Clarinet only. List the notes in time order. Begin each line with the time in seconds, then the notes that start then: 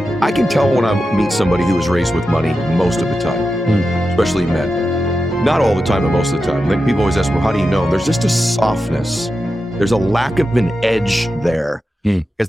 0.09 F4
0.22 F4
0.90 C#5
1.17 C5
1.30 A#4
1.44 C5
2.01 A#4
2.28 G#4
2.41 F#4
2.56 F4
3.67 F4
4.22 D#4
4.49 F4
4.63 F4
5.32 C5
5.60 A#4
5.87 G#4
6.42 F#4
6.69 G#4
6.82 G#4
7.52 D#5
7.78 C#5
8.04 F4
8.60 C#4
8.87 D#4
9.01 D#4
9.16 F4
9.73 F4
10.01 C#4
10.15 F4
10.28 A#4